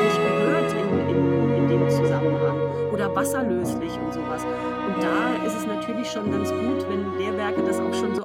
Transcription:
0, 0, Header, 1, 5, 480
1, 0, Start_track
1, 0, Key_signature, 5, "major"
1, 0, Tempo, 902256
1, 481, Time_signature, 6, 3, 24, 8
1, 2403, Tempo, 872093
1, 4421, End_track
2, 0, Start_track
2, 0, Title_t, "Violin"
2, 0, Program_c, 0, 40
2, 3, Note_on_c, 0, 76, 87
2, 477, Note_off_c, 0, 76, 0
2, 480, Note_on_c, 0, 73, 82
2, 1661, Note_off_c, 0, 73, 0
2, 1923, Note_on_c, 0, 71, 72
2, 2645, Note_on_c, 0, 76, 73
2, 2653, Note_off_c, 0, 71, 0
2, 2883, Note_on_c, 0, 75, 57
2, 2891, Note_off_c, 0, 76, 0
2, 3354, Note_off_c, 0, 75, 0
2, 3357, Note_on_c, 0, 75, 75
2, 3600, Note_on_c, 0, 73, 64
2, 3608, Note_off_c, 0, 75, 0
2, 4078, Note_on_c, 0, 70, 69
2, 4086, Note_off_c, 0, 73, 0
2, 4421, Note_off_c, 0, 70, 0
2, 4421, End_track
3, 0, Start_track
3, 0, Title_t, "Viola"
3, 0, Program_c, 1, 41
3, 0, Note_on_c, 1, 68, 100
3, 461, Note_off_c, 1, 68, 0
3, 486, Note_on_c, 1, 70, 74
3, 1797, Note_off_c, 1, 70, 0
3, 1929, Note_on_c, 1, 63, 63
3, 3346, Note_off_c, 1, 63, 0
3, 3367, Note_on_c, 1, 66, 72
3, 4421, Note_off_c, 1, 66, 0
3, 4421, End_track
4, 0, Start_track
4, 0, Title_t, "Grand piano"
4, 0, Program_c, 2, 0
4, 0, Control_c, 2, 64, 127
4, 0, Note_on_c, 2, 40, 81
4, 0, Note_on_c, 2, 52, 73
4, 0, Note_on_c, 2, 56, 67
4, 0, Note_on_c, 2, 64, 75
4, 0, Note_on_c, 2, 68, 61
4, 0, Note_on_c, 2, 73, 63
4, 0, Note_on_c, 2, 76, 63
4, 0, Note_on_c, 2, 85, 52
4, 15, Note_off_c, 2, 68, 0
4, 15, Note_on_c, 2, 68, 65
4, 78, Note_off_c, 2, 85, 0
4, 133, Note_off_c, 2, 73, 0
4, 133, Note_on_c, 2, 73, 58
4, 199, Note_off_c, 2, 68, 0
4, 247, Note_off_c, 2, 64, 0
4, 247, Note_on_c, 2, 64, 53
4, 318, Note_off_c, 2, 73, 0
4, 367, Note_off_c, 2, 56, 0
4, 367, Note_on_c, 2, 56, 46
4, 436, Note_off_c, 2, 64, 0
4, 461, Note_off_c, 2, 40, 0
4, 485, Note_off_c, 2, 56, 0
4, 489, Note_on_c, 2, 42, 65
4, 492, Control_c, 2, 64, 0
4, 493, Note_off_c, 2, 52, 0
4, 494, Note_off_c, 2, 76, 0
4, 595, Control_c, 2, 64, 127
4, 609, Note_on_c, 2, 49, 49
4, 726, Note_on_c, 2, 58, 50
4, 797, Note_off_c, 2, 49, 0
4, 846, Note_on_c, 2, 61, 52
4, 916, Note_off_c, 2, 58, 0
4, 966, Note_on_c, 2, 73, 53
4, 1036, Note_off_c, 2, 61, 0
4, 1082, Note_on_c, 2, 70, 55
4, 1156, Note_off_c, 2, 73, 0
4, 1197, Note_on_c, 2, 73, 54
4, 1274, Note_off_c, 2, 70, 0
4, 1320, Note_on_c, 2, 85, 49
4, 1391, Note_off_c, 2, 73, 0
4, 1440, Note_on_c, 2, 70, 47
4, 1513, Note_off_c, 2, 85, 0
4, 1561, Note_on_c, 2, 73, 46
4, 1633, Note_off_c, 2, 70, 0
4, 1680, Note_on_c, 2, 61, 50
4, 1755, Note_off_c, 2, 73, 0
4, 1808, Note_on_c, 2, 58, 46
4, 1875, Note_off_c, 2, 61, 0
4, 1908, Note_off_c, 2, 42, 0
4, 1926, Note_on_c, 2, 35, 47
4, 1927, Note_off_c, 2, 58, 0
4, 1934, Control_c, 2, 64, 0
4, 2034, Control_c, 2, 64, 127
4, 2626, Note_off_c, 2, 35, 0
4, 2649, Note_on_c, 2, 54, 42
4, 2652, Note_on_c, 2, 63, 36
4, 2655, Note_on_c, 2, 71, 43
4, 3345, Note_off_c, 2, 54, 0
4, 3347, Note_off_c, 2, 63, 0
4, 3348, Note_off_c, 2, 71, 0
4, 3363, Note_on_c, 2, 42, 51
4, 3375, Control_c, 2, 64, 0
4, 3458, Control_c, 2, 64, 127
4, 4056, Note_off_c, 2, 42, 0
4, 4081, Note_on_c, 2, 54, 39
4, 4082, Note_on_c, 2, 64, 43
4, 4087, Note_on_c, 2, 73, 45
4, 4421, Note_off_c, 2, 54, 0
4, 4421, Note_off_c, 2, 64, 0
4, 4421, Note_off_c, 2, 73, 0
4, 4421, End_track
5, 0, Start_track
5, 0, Title_t, "Cello"
5, 0, Program_c, 3, 42
5, 0, Note_on_c, 3, 52, 74
5, 478, Note_on_c, 3, 49, 76
5, 486, Note_off_c, 3, 52, 0
5, 1681, Note_off_c, 3, 49, 0
5, 1924, Note_on_c, 3, 59, 59
5, 2653, Note_on_c, 3, 64, 63
5, 2661, Note_off_c, 3, 59, 0
5, 2895, Note_on_c, 3, 63, 53
5, 2903, Note_off_c, 3, 64, 0
5, 3368, Note_off_c, 3, 63, 0
5, 3374, Note_on_c, 3, 63, 63
5, 3608, Note_on_c, 3, 61, 52
5, 3616, Note_off_c, 3, 63, 0
5, 4083, Note_on_c, 3, 58, 67
5, 4091, Note_off_c, 3, 61, 0
5, 4421, Note_off_c, 3, 58, 0
5, 4421, End_track
0, 0, End_of_file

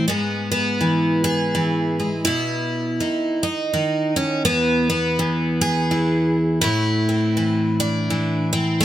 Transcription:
0, 0, Header, 1, 2, 480
1, 0, Start_track
1, 0, Key_signature, 0, "minor"
1, 0, Tempo, 728155
1, 59, Time_signature, 3, 2, 24, 8
1, 5830, End_track
2, 0, Start_track
2, 0, Title_t, "Twelve-string acoustic guitar"
2, 0, Program_c, 0, 25
2, 51, Note_on_c, 0, 59, 80
2, 62, Note_on_c, 0, 44, 69
2, 332, Note_off_c, 0, 59, 0
2, 340, Note_on_c, 0, 59, 79
2, 532, Note_on_c, 0, 52, 53
2, 818, Note_on_c, 0, 68, 79
2, 1012, Note_off_c, 0, 52, 0
2, 1020, Note_on_c, 0, 52, 58
2, 1307, Note_off_c, 0, 59, 0
2, 1316, Note_on_c, 0, 56, 41
2, 1477, Note_off_c, 0, 52, 0
2, 1478, Note_off_c, 0, 44, 0
2, 1478, Note_off_c, 0, 56, 0
2, 1479, Note_off_c, 0, 68, 0
2, 1482, Note_on_c, 0, 64, 94
2, 1497, Note_on_c, 0, 47, 66
2, 1978, Note_off_c, 0, 47, 0
2, 1981, Note_on_c, 0, 51, 54
2, 2261, Note_on_c, 0, 63, 76
2, 2265, Note_off_c, 0, 64, 0
2, 2455, Note_off_c, 0, 51, 0
2, 2463, Note_on_c, 0, 51, 59
2, 2742, Note_off_c, 0, 63, 0
2, 2744, Note_on_c, 0, 61, 75
2, 2919, Note_off_c, 0, 51, 0
2, 2931, Note_off_c, 0, 61, 0
2, 2933, Note_on_c, 0, 59, 88
2, 2940, Note_on_c, 0, 40, 67
2, 3220, Note_off_c, 0, 59, 0
2, 3228, Note_on_c, 0, 59, 77
2, 3414, Note_off_c, 0, 40, 0
2, 3422, Note_on_c, 0, 40, 64
2, 3701, Note_on_c, 0, 68, 89
2, 3896, Note_on_c, 0, 52, 55
2, 4191, Note_off_c, 0, 59, 0
2, 4356, Note_off_c, 0, 52, 0
2, 4358, Note_off_c, 0, 68, 0
2, 4360, Note_on_c, 0, 64, 93
2, 4376, Note_on_c, 0, 45, 64
2, 4381, Note_off_c, 0, 40, 0
2, 4673, Note_on_c, 0, 60, 44
2, 4857, Note_on_c, 0, 52, 53
2, 5139, Note_off_c, 0, 60, 0
2, 5141, Note_on_c, 0, 62, 81
2, 5334, Note_off_c, 0, 52, 0
2, 5342, Note_on_c, 0, 52, 57
2, 5618, Note_off_c, 0, 62, 0
2, 5621, Note_on_c, 0, 60, 75
2, 5624, Note_off_c, 0, 64, 0
2, 5798, Note_off_c, 0, 52, 0
2, 5805, Note_on_c, 0, 57, 86
2, 5813, Note_off_c, 0, 60, 0
2, 5818, Note_off_c, 0, 45, 0
2, 5830, Note_off_c, 0, 57, 0
2, 5830, End_track
0, 0, End_of_file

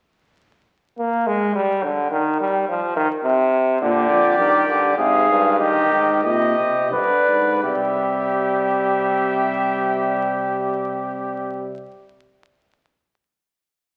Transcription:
0, 0, Header, 1, 5, 480
1, 0, Start_track
1, 0, Tempo, 567644
1, 350, Time_signature, 3, 2, 24, 8
1, 3706, Tempo, 604230
1, 4666, Tempo, 643777
1, 5146, Tempo, 699301
1, 6106, Tempo, 733496
1, 10251, End_track
2, 0, Start_track
2, 0, Title_t, "Cornet"
2, 0, Program_c, 0, 56
2, 3224, Note_on_c, 0, 74, 76
2, 4150, Note_off_c, 0, 74, 0
2, 4175, Note_on_c, 0, 77, 72
2, 4655, Note_off_c, 0, 77, 0
2, 4662, Note_on_c, 0, 75, 69
2, 5135, Note_off_c, 0, 75, 0
2, 5145, Note_on_c, 0, 75, 70
2, 5603, Note_off_c, 0, 75, 0
2, 5606, Note_on_c, 0, 74, 62
2, 6093, Note_off_c, 0, 74, 0
2, 6108, Note_on_c, 0, 76, 64
2, 8816, Note_off_c, 0, 76, 0
2, 10251, End_track
3, 0, Start_track
3, 0, Title_t, "Trumpet"
3, 0, Program_c, 1, 56
3, 3228, Note_on_c, 1, 67, 80
3, 4152, Note_off_c, 1, 67, 0
3, 4184, Note_on_c, 1, 68, 76
3, 4659, Note_off_c, 1, 68, 0
3, 4666, Note_on_c, 1, 67, 81
3, 5137, Note_off_c, 1, 67, 0
3, 5148, Note_on_c, 1, 67, 65
3, 5604, Note_off_c, 1, 67, 0
3, 5618, Note_on_c, 1, 71, 74
3, 6100, Note_off_c, 1, 71, 0
3, 6110, Note_on_c, 1, 67, 67
3, 8819, Note_off_c, 1, 67, 0
3, 10251, End_track
4, 0, Start_track
4, 0, Title_t, "Trombone"
4, 0, Program_c, 2, 57
4, 833, Note_on_c, 2, 58, 72
4, 1074, Note_on_c, 2, 56, 81
4, 1086, Note_off_c, 2, 58, 0
4, 1308, Note_off_c, 2, 56, 0
4, 1314, Note_on_c, 2, 55, 81
4, 1551, Note_on_c, 2, 50, 86
4, 1564, Note_off_c, 2, 55, 0
4, 1781, Note_off_c, 2, 50, 0
4, 1786, Note_on_c, 2, 51, 84
4, 2020, Note_off_c, 2, 51, 0
4, 2028, Note_on_c, 2, 55, 82
4, 2260, Note_off_c, 2, 55, 0
4, 2273, Note_on_c, 2, 53, 78
4, 2501, Note_off_c, 2, 53, 0
4, 2505, Note_on_c, 2, 51, 89
4, 2612, Note_off_c, 2, 51, 0
4, 2742, Note_on_c, 2, 48, 89
4, 3212, Note_off_c, 2, 48, 0
4, 3224, Note_on_c, 2, 50, 88
4, 3700, Note_off_c, 2, 50, 0
4, 3706, Note_on_c, 2, 51, 82
4, 3937, Note_off_c, 2, 51, 0
4, 3945, Note_on_c, 2, 50, 81
4, 4176, Note_off_c, 2, 50, 0
4, 4182, Note_on_c, 2, 48, 73
4, 4417, Note_off_c, 2, 48, 0
4, 4430, Note_on_c, 2, 43, 85
4, 4666, Note_off_c, 2, 43, 0
4, 4678, Note_on_c, 2, 51, 71
4, 5143, Note_off_c, 2, 51, 0
4, 5152, Note_on_c, 2, 48, 59
4, 5606, Note_off_c, 2, 48, 0
4, 5617, Note_on_c, 2, 50, 67
4, 6099, Note_off_c, 2, 50, 0
4, 6105, Note_on_c, 2, 55, 69
4, 8814, Note_off_c, 2, 55, 0
4, 10251, End_track
5, 0, Start_track
5, 0, Title_t, "Tuba"
5, 0, Program_c, 3, 58
5, 3222, Note_on_c, 3, 46, 75
5, 3446, Note_off_c, 3, 46, 0
5, 3464, Note_on_c, 3, 41, 76
5, 3712, Note_on_c, 3, 43, 75
5, 3724, Note_off_c, 3, 41, 0
5, 3936, Note_off_c, 3, 43, 0
5, 3941, Note_on_c, 3, 43, 69
5, 4171, Note_off_c, 3, 43, 0
5, 4175, Note_on_c, 3, 44, 71
5, 4655, Note_off_c, 3, 44, 0
5, 4664, Note_on_c, 3, 43, 72
5, 4897, Note_off_c, 3, 43, 0
5, 4903, Note_on_c, 3, 44, 73
5, 5141, Note_off_c, 3, 44, 0
5, 5146, Note_on_c, 3, 46, 68
5, 5371, Note_off_c, 3, 46, 0
5, 5375, Note_on_c, 3, 48, 70
5, 5605, Note_off_c, 3, 48, 0
5, 5610, Note_on_c, 3, 43, 65
5, 5719, Note_off_c, 3, 43, 0
5, 5854, Note_on_c, 3, 44, 67
5, 6101, Note_off_c, 3, 44, 0
5, 6106, Note_on_c, 3, 48, 66
5, 8815, Note_off_c, 3, 48, 0
5, 10251, End_track
0, 0, End_of_file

